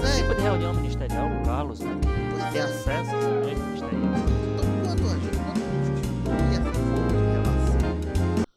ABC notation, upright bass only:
X:1
M:4/4
L:1/8
Q:"Swing" 1/4=170
K:Eb
V:1 name="Upright bass" clef=bass
F,,,2 A,,,2 B,,,4 | E,,4 B,,4 | B,,4 E,,4 | A,,2 G,,2 F,,2 E,,2 |
_D,,2 _C,,2 =C,, z B,,,2 | A,,,2 C,,2 E,,2 F,,2 |]